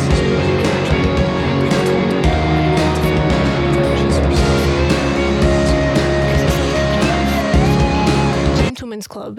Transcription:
Already playing: overdriven electric guitar F3 G#3 C#4, clean electric guitar F3 C#4 G#4, string machine G#5
0.09 picked electric bass F#1, overdriven electric guitar F#2 C#3, clean electric guitar F#3 A#3 C#4 G#4, string machine C#4 F#4 A#4, lead electric guitar A#4, kick, crash
0.14 overdriven electric guitar F#3
0.35 picked electric bass F#1, clean electric guitar A#3 C#4 G#4, lead electric guitar C5
0.40 overdriven electric guitar F#3
0.62 picked electric bass F#1, overdriven electric guitar C#3, clean electric guitar F#3 A#3 C#4 G#4, snare, tambourine, crash
0.66 overdriven electric guitar F#3
0.90 picked electric bass F#1, overdriven electric guitar F#2 C#3 F#3, clean electric guitar A#3 C#4 G#4, lead electric guitar C#5, kick
1.04 kick
1.17 picked electric bass F#1, overdriven electric guitar C#3, clean electric guitar F#3 A#3 C#4 G#4, lead electric guitar C#5, kick, crash
1.43 picked electric bass F#1, clean electric guitar F#3 A#3 C#4 G#4
1.70 picked electric bass F#1, overdriven electric guitar F#2 C#3, clean electric guitar F#3 A#3 C#4 G#4, snare, tambourine, crash
1.98 overdriven electric guitar F#3, clean electric guitar A#3 C#4 G#4
2.24 picked electric bass D#2, clean electric guitar D#3 F#3 A#3 D#4 F#4, overdriven electric guitar F#3, string machine A#4 D#5 A#5, lead electric guitar F5, kick, crash
2.50 picked electric bass D#2, overdriven electric guitar F#3, clean electric guitar A#3 D#4 F#4
2.77 picked electric bass D#2, clean electric guitar D#3 A#3 D#4 F#4, overdriven electric guitar F#3, lead electric guitar D#5, snare, tambourine, crash
3.03 overdriven electric guitar D#3 F#3, clean electric guitar A#3 D#4 F#4, lead electric guitar C#5, kick
3.17 kick
3.29 picked electric bass C#2, clean electric guitar C#3 F3 G#3 C#4, string machine F4 G#4 C#5 G#5, kick, snare
3.34 clean electric guitar F4
3.44 snare
3.57 picked electric bass C#2, clean electric guitar C#3 F3 G#3 C#4 F4
3.70 high tom
3.83 picked electric bass C#2, overdriven electric guitar C#3, clean electric guitar F3 G#3 C#4 F4, mid tom, tambourine
4.09 picked electric bass C#2, overdriven electric guitar F3, clean electric guitar C#4 F4, floor tom
4.14 clean electric guitar G#3
4.23 floor tom
4.36 picked electric bass C#2, clean electric guitar C#3 F3 G#3 C#4 F4, lead electric guitar A#4, kick, crash
4.62 picked electric bass C#2, overdriven electric guitar F3, clean electric guitar G#3 C#4 F4, lead electric guitar C5, crash
4.89 picked electric bass C#2, clean electric guitar C#3 F3 G#3 C#4 F4, snare, tambourine, crash
5.16 picked electric bass C#2, overdriven electric guitar C#3 F3, clean electric guitar G#3 C#4 F4, lead electric guitar C#5, crash
5.42 picked electric bass C#2, overdriven electric guitar C#3, clean electric guitar F3 G#3 C#4 F4, lead electric guitar D#5, kick, crash
5.68 picked electric bass C#2, clean electric guitar C#3 F3 G#3 C#4 F4, kick, crash
5.94 picked electric bass C#2, overdriven electric guitar C#3, clean electric guitar F3 G#3 C#4 F4, lead electric guitar D#5, snare, tambourine, crash
6.21 overdriven electric guitar F3, clean electric guitar G#3 C#4 F4, crash
6.35 kick
6.47 picked electric bass C#2, clean electric guitar C#3 F3 G#3 C#4 F4, lead electric guitar C#5, kick, crash
6.73 picked electric bass C#2, overdriven electric guitar F3, clean electric guitar G#3 C#4 F4, lead electric guitar D#5, crash
7.00 picked electric bass C#2, clean electric guitar C#3 F3 G#3 C#4 F4, lead electric guitar F5, snare, tambourine, crash
7.26 overdriven electric guitar C#3 F3, clean electric guitar G#3 C#4 F4, crash
7.45 lead electric guitar D#5
7.52 picked electric bass C#2, overdriven electric guitar C#3, clean electric guitar F3 G#3 C#4 F4, lead electric guitar G#5, kick, crash
7.79 picked electric bass C#2, clean electric guitar C#3 F3 G#3 C#4 F4, kick, crash
8.05 picked electric bass C#2, overdriven electric guitar C#3, clean electric guitar F3 G#3 C#4 F4, snare, tambourine, crash
8.30 picked electric bass C#2, clean electric guitar G#3 C#4 F4, crash
8.35 overdriven electric guitar F3
8.46 kick
8.57 picked electric bass F#1, overdriven electric guitar F#2 C#3, clean electric guitar F#3 A#3 C#4 G#4, lead electric guitar C5, kick, crash
8.62 overdriven electric guitar F#3

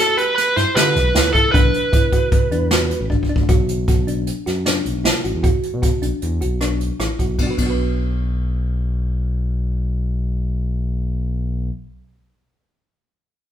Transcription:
Already playing: synth arpeggio sound F#4, lead electric guitar A4
0.17 synth arpeggio sound G4, lead electric guitar B4, closed hi-hat
0.36 lead electric guitar B4, snare, closed hi-hat
0.56 analog synth bass G2, synth arpeggio sound E4, lead electric guitar C5, snare, closed hi-hat
0.76 analog synth bass D3, synth arpeggio sound G4, lead electric guitar B4, snare, closed hi-hat
0.95 analog synth bass B1, snare, closed hi-hat
1.15 analog synth bass D2, synth arpeggio sound E4, snare, closed hi-hat
1.33 synth arpeggio sound E4, lead electric guitar A4, kick, closed hi-hat
1.52 analog synth bass B1, synth arpeggio sound D4, lead electric guitar B4, kick, closed hi-hat
1.74 closed hi-hat
1.92 synth arpeggio sound E4, kick, closed hi-hat
2.12 synth arpeggio sound F#4, kick, closed hi-hat
2.32 kick, closed hi-hat
2.51 analog synth bass E2, synth arpeggio sound D4, closed hi-hat
2.71 synth arpeggio sound F#4, snare, closed hi-hat
2.91 closed hi-hat
3.00 analog synth bass A1
3.10 synth arpeggio sound D4, kick
3.23 kick
3.29 synth arpeggio sound D4
3.36 analog synth bass D2, kick
3.49 analog synth bass B1, synth arpeggio sound F#4, kick, closed hi-hat
3.68 closed hi-hat
3.88 synth arpeggio sound F#4, kick, closed hi-hat
4.07 synth arpeggio sound D4, closed hi-hat
4.27 closed hi-hat
4.46 analog synth bass F#2, synth arpeggio sound F#4, snare, closed hi-hat
4.66 synth arpeggio sound D4, snare, closed hi-hat
4.85 analog synth bass B1, closed hi-hat
4.95 analog synth bass B1
5.04 synth arpeggio sound E4, snare, closed hi-hat
5.24 analog synth bass A1, synth arpeggio sound F#4, closed hi-hat
5.34 analog synth bass E2
5.43 synth arpeggio sound F#4, kick, closed hi-hat
5.63 closed hi-hat
5.73 analog synth bass B2
5.82 synth arpeggio sound F#4, kick, closed hi-hat
6.02 analog synth bass B1, synth arpeggio sound D4, closed hi-hat
6.22 analog synth bass E2, closed hi-hat
6.41 analog synth bass B1, synth arpeggio sound F#4, closed hi-hat
6.61 synth arpeggio sound D4, cross-stick, closed hi-hat
6.81 closed hi-hat
6.99 analog synth bass A1, synth arpeggio sound E4, cross-stick, closed hi-hat
7.19 analog synth bass B1, synth arpeggio sound F#4, kick, closed hi-hat
7.38 analog synth bass B1, synth arpeggio sound B3, kick, ride
7.43 synth arpeggio sound D4
7.47 synth arpeggio sound F#4 B4
7.58 analog synth bass B1, synth arpeggio sound B3, kick, ride
7.62 synth arpeggio sound D4
7.66 synth arpeggio sound F#4
7.70 synth arpeggio sound B4

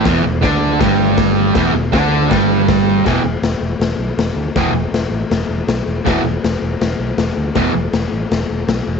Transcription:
0.05 fingered electric bass E1, distorted electric guitar E2 E3, kick, snare, crash
0.24 fingered electric bass E1, distorted electric guitar E2
0.42 fingered electric bass D2, distorted electric guitar D3 D4, kick, snare, crash
0.80 fingered electric bass G1, distorted electric guitar G2 G3, kick, snare, crash
1.17 kick, snare, crash
1.55 fingered electric bass E1, distorted electric guitar E2 E3, kick, snare, crash
1.73 fingered electric bass E1, distorted electric guitar E2
1.93 fingered electric bass D2, distorted electric guitar D3 D4, kick, snare, crash
2.29 fingered electric bass G1, distorted electric guitar G2 G3, kick, snare, crash
2.68 kick, snare, crash
3.05 fingered electric bass E1, distorted electric guitar E2 B2 E3, kick, snare, crash
3.24 fingered electric bass E1
3.42 fingered electric bass E1, snare, crash
3.60 fingered electric bass E1
3.79 fingered electric bass E1, snare, crash
3.97 fingered electric bass B1
4.17 fingered electric bass E1, snare, crash
4.35 fingered electric bass D2
4.56 fingered electric bass E1, distorted electric guitar E2 B2 E3, kick, snare, crash
4.72 fingered electric bass E1
4.91 fingered electric bass E1, snare, crash
5.10 fingered electric bass A1
5.30 fingered electric bass E1, snare, crash
5.48 fingered electric bass E1
5.67 fingered electric bass B1, snare, crash
5.86 fingered electric bass E1
6.05 fingered electric bass E1, distorted electric guitar E2 B2 E3, kick, snare, crash
6.24 fingered electric bass E1
6.43 fingered electric bass E1, snare, crash
6.61 fingered electric bass E1
6.81 fingered electric bass E1, snare, crash
6.98 fingered electric bass B1
7.17 fingered electric bass E1, snare, crash
7.36 fingered electric bass D2
7.55 fingered electric bass E1, distorted electric guitar E2 B2 E3, kick, snare, crash
7.75 fingered electric bass E1
7.92 fingered electric bass E1, snare, crash
8.12 fingered electric bass A1
8.31 fingered electric bass E1, snare, crash
8.50 fingered electric bass E1
8.67 fingered electric bass B1, snare, crash
8.86 fingered electric bass E1

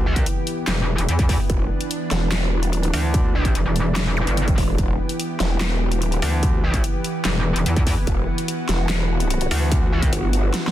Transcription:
Already playing: wobble bass D2, analog synth pad E3 B3 G4
0.08 wobble bass C#2
0.16 kick, closed hi-hat
0.26 closed hi-hat
0.47 closed hi-hat
0.67 wobble bass E1, snare, clap, closed hi-hat
0.98 wobble bass E1, closed hi-hat
1.09 wobble bass E2, closed hi-hat
1.19 kick, closed hi-hat
1.29 kick, open hi-hat
1.50 wobble bass E1, analog synth pad D4, kick, closed hi-hat
1.81 closed hi-hat
1.91 closed hi-hat
2.11 wobble bass E1, snare, closed hi-hat
2.32 snare, clap, closed hi-hat
2.63 closed hi-hat
2.68 wobble bass D#1
2.73 closed hi-hat
2.83 closed hi-hat
2.94 wobble bass D2, open hi-hat
3.14 kick, closed hi-hat
3.45 kick, closed hi-hat
3.55 wobble bass E1, closed hi-hat
3.66 wobble bass E1
3.76 closed hi-hat
3.96 snare, clap, closed hi-hat
4.17 zap
4.27 wobble bass G1, closed hi-hat
4.37 closed hi-hat
4.48 kick, closed hi-hat
4.58 wobble bass E1, kick, open hi-hat
4.78 wobble bass E1, analog synth pad G4, kick, closed hi-hat
5.09 closed hi-hat
5.20 closed hi-hat
5.40 wobble bass E1, snare, closed hi-hat
5.61 snare, clap, closed hi-hat
5.92 closed hi-hat
5.97 wobble bass D#1
6.02 closed hi-hat
6.12 closed hi-hat
6.22 wobble bass D2, open hi-hat
6.43 kick, closed hi-hat
6.74 kick, closed hi-hat
6.84 closed hi-hat
7.04 closed hi-hat
7.25 wobble bass E1, snare, clap, closed hi-hat
7.56 wobble bass E1, closed hi-hat
7.66 wobble bass E2, closed hi-hat
7.76 kick, closed hi-hat
7.87 kick, open hi-hat
8.07 wobble bass E1, analog synth pad F#4, kick, closed hi-hat
8.38 closed hi-hat
8.48 closed hi-hat
8.69 wobble bass E1, snare, closed hi-hat
8.89 snare, clap, closed hi-hat
9.20 closed hi-hat
9.30 closed hi-hat
9.41 closed hi-hat
9.51 wobble bass D2, open hi-hat
9.72 kick, closed hi-hat
9.94 wobble bass C#2
10.03 kick, closed hi-hat
10.13 wobble bass G1, closed hi-hat
10.33 closed hi-hat
10.54 snare, closed hi-hat
10.67 snare

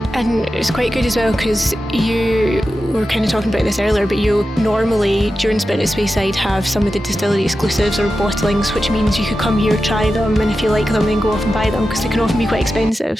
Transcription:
Already playing: distorted electric guitar A2 D3 A3 D4 F4, overdriven electric guitar D3 F4
0.04 fingered electric bass D1, distorted electric guitar D2, kick, open hi-hat
0.37 fingered electric bass D2, distorted electric guitar D3
0.69 fingered electric bass D1, overdriven electric guitar A3, distorted electric guitar F4, snare, open hi-hat
1.01 fingered electric bass D1, distorted electric guitar D3, overdriven electric guitar F4, kick
1.33 fingered electric bass D1, distorted electric guitar A2, overdriven electric guitar A3, kick, open hi-hat
1.66 fingered electric bass C2, distorted electric guitar D3, overdriven electric guitar F4, kick
1.98 fingered electric bass A1, overdriven electric guitar D3, distorted electric guitar F4, snare, open hi-hat
2.30 fingered electric bass B1, distorted electric guitar A3
2.62 fingered electric bass C2, distorted electric guitar C3, kick, open hi-hat
2.95 fingered electric bass C2, distorted electric guitar E4
3.27 fingered electric bass C2, overdriven electric guitar G4, distorted electric guitar C5, snare, open hi-hat
3.59 distorted electric guitar E4, overdriven electric guitar C5, kick
3.91 fingered electric bass C2, distorted electric guitar C4, overdriven electric guitar G4, kick, open hi-hat
4.23 fingered electric bass C2, distorted electric guitar E4, overdriven electric guitar C5, kick
4.56 fingered electric bass C2, overdriven electric guitar E4, distorted electric guitar C5, snare, open hi-hat
4.88 fingered electric bass A1, distorted electric guitar G4
5.20 fingered electric bass G1, distorted electric guitar G2, kick, open hi-hat
5.53 fingered electric bass G2, distorted electric guitar A#3
5.84 fingered electric bass G1, overdriven electric guitar D4, distorted electric guitar G4, snare, open hi-hat
6.16 fingered electric bass A#1, distorted electric guitar A#3, overdriven electric guitar G4, kick
6.49 fingered electric bass C2, distorted electric guitar C3, kick, open hi-hat
6.81 fingered electric bass A#1, distorted electric guitar F4, overdriven electric guitar C5, kick
7.13 fingered electric bass G2, overdriven electric guitar F4, distorted electric guitar C5, snare
7.30 snare
7.45 fingered electric bass C#2, tonewheel organ B3, distorted electric guitar G4, snare
7.52 tonewheel organ C4 D4
7.57 tonewheel organ E4 F4
7.62 tonewheel organ G4 A4, snare
7.67 tonewheel organ B4 C5
7.73 tonewheel organ D5 E5
7.78 fingered electric bass D1, distorted electric guitar D2 A2 D3 A3 F4, tonewheel organ D4 F4 A4 D5, lead electric guitar F5, kick, crash
8.10 fingered electric bass D1, muted distorted electric guitar stroke, open hi-hat
8.42 fingered electric bass D1, distorted electric guitar D2 A2 D3 A3 F4, lead electric guitar D5, snare, open hi-hat
8.60 distorted electric guitar D3 A3 F4
8.75 fingered electric bass D1, distorted electric guitar A2 D3 A3 F4, lead electric guitar C5, open hi-hat
8.91 distorted electric guitar D3 A3 F4
9.07 fingered electric bass D1, lead electric guitar D5, kick, open hi-hat
9.22 distorted electric guitar D3 A3 F4
9.39 fingered electric bass D1, distorted electric guitar A2 D3 A3 F4, open hi-hat
9.71 fingered electric bass D1, distorted electric guitar D2 A2 D3 A3 F4, lead electric guitar D5, snare, open hi-hat
9.86 distorted electric guitar D3 A3 F4
10.03 fingered electric bass D1, distorted electric guitar A2 D3 A3 F4, kick, open hi-hat
10.19 distorted electric guitar D3 A3 F4
10.35 fingered electric bass D1, distorted electric guitar D2 A2 D3 A3 F4, tonewheel organ D4 F4 A4 D5, lead electric guitar F5, kick, open hi-hat
10.68 fingered electric bass D1, muted distorted electric guitar stroke, open hi-hat
11.00 fingered electric bass D1, distorted electric guitar D2 A2 D3 A3 F4, lead electric guitar D5, snare, open hi-hat
11.17 distorted electric guitar D3 A3 F4
11.32 fingered electric bass D1, distorted electric guitar A2 D3 A3 F4, lead electric guitar C5, open hi-hat
11.49 distorted electric guitar D3 A3 F4
11.64 fingered electric bass D1, kick, open hi-hat
11.80 distorted electric guitar D3 A3 F4
11.96 fingered electric bass D1, distorted electric guitar A2 D3 A3 F4, lead electric guitar A4, open hi-hat
12.27 fingered electric bass F1, distorted electric guitar D2 A2 D3 A3 F4, snare, open hi-hat
12.42 distorted electric guitar D3 A3 F4, lead electric guitar G4
12.58 fingered electric bass G1, distorted electric guitar G2 D3 G3 B3 D4 G4, tonewheel organ D4 G4 B4 D5, kick, crash
12.75 distorted electric guitar G3 B3 D4 G4

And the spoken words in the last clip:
And it's quite good as well because you were kind of talking about this earlier, but you normally during Spirit of Speyside have some of the distillery exclusives or bottlings, which means you could come here, try them, and if you like them, then go off and buy them because they can often be quite expensive.